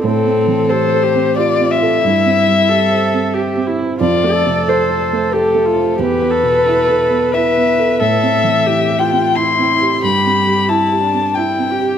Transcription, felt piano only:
\new Staff \with { instrumentName = "Felt piano" } { \time 3/4 \key a \minor \tempo 4 = 90 \tuplet 3/2 { a,8 c'8 e8 g'8 a'8 c'8 g'8 c'8 a'8 } | \tuplet 3/2 { g,8 c'8 g8 g'8 c''8 c'8 g'8 c'4 } | \tuplet 3/2 { f,8 a8 c8 a'4 a8 a'8 a8 c''8 } | \tuplet 3/2 { e,8 b8 b,8 e'8 a'8 b8 e'8 b8 a'8 } |
\tuplet 3/2 { a,8 c'8 e8 e'8 g'8 c'8 e'8 c'8 g'8 } | \tuplet 3/2 { g,8 c'8 g8 e'8 g'8 c'8 e'8 c'8 g'8 } | }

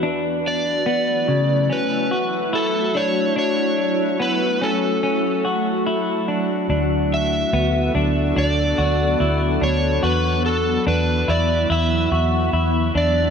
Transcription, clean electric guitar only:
\new Staff \with { instrumentName = "Clean electric guitar" } { \time 4/4 \key d \major \tempo 4 = 72 d'4 b8 cis8 cis'8 fis'8 e'8 d'8 | d'4 b8 cis'8 cis'8 fis'8 e'8 d'8 | d'4 b8 d'8 d'8 fis'8 e'8 d'8 | fis'4 d'8 e'8 e'8 fis'8 e'8 d'8 | }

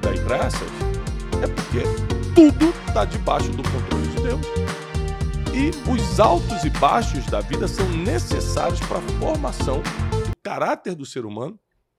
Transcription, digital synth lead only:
\new Staff \with { instrumentName = "Digital synth lead" } { \time 4/4 \key f \mixolydian \tempo 4 = 116 c''8 c''8 r8 g'8 r8 a'8 r8 a'16 r16 | r8 f''16 r8. f''16 r2 r16 | bes'8 bes'8 r8 g'8 r8 bes'8 r8 bes'16 r16 | r8 f''16 r8. f''16 r2 r16 |
c''8 c''8 r8 g'8 r8 a'8 r8 a'16 r16 | }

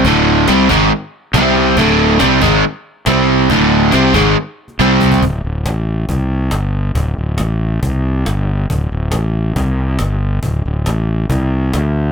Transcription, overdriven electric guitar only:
\new Staff \with { instrumentName = "Overdriven electric guitar" } { \clef bass \time 4/4 \key c \lydian \tempo 4 = 138 <d, a, d>4 <c g c'>8 <gis, ees gis>8 r4 <c g c'>4 | <d, a, d>4 <c g c'>8 <gis, ees gis>8 r4 <c g c'>4 | <d, a, d>4 <c g c'>8 <gis, ees gis>8 r4 <c g c'>4 | r1 |
r1 | r1 | r1 | }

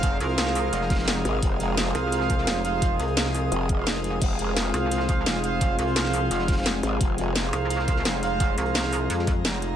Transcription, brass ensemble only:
\new Staff \with { instrumentName = "Brass ensemble" } { \time 4/4 \key f \minor \tempo 4 = 172 <f' c'' f''>8 <f' c'' f''>2~ <f' c'' f''>16 <f' c'' f''>16 r4 | r8 <f' c'' f''>2. <f' c'' f''>8~ | <f' c'' f''>8 r2 r16 <f' c'' f''>16 r4 | r8 <f' c'' f''>2. <f' c'' f''>8~ |
<f' c'' f''>8 <f' c'' f''>2~ <f' c'' f''>16 <f' c'' f''>16 r4 | r8 <f' c'' f''>2. <f' c'' f''>8~ | <f' c'' f''>8 <f' c'' f''>2~ <f' c'' f''>16 r4 r16 | }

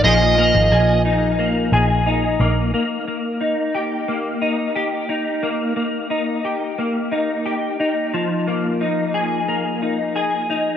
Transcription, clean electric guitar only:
\new Staff \with { instrumentName = "Clean electric guitar" } { \time 4/4 \key ees \major \tempo 4 = 89 <f bes ees' aes'>8 bes8 aes'8 ees'8 bes8 aes'8 ees'8 bes8 | bes8 bes8 ees'8 g'8 bes8 ees'8 g'8 ees'8 | bes8 bes8 ees'8 g'8 bes8 ees'8 g'8 ees'8 | f8 bes8 ees'8 aes'8 bes8 ees'8 aes'8 ees'8 | }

